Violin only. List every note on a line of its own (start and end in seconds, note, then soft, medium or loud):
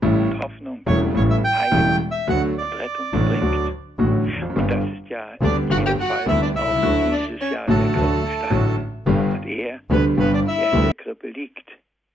5.43 5.56 D4 medium
5.71 5.77 F#4 medium
5.86 5.92 G4 medium
6.01 6.26 F#4 medium
6.28 6.41 E4 medium
6.42 6.48 D4 medium
6.56 7.08 E4 medium
7.12 7.25 D4 medium
7.41 7.53 C#4 medium
7.69 8.75 A3 medium
9.91 10.03 B3 medium
10.19 10.31 B3 medium
10.33 10.39 D4 medium
10.47 10.92 E4 medium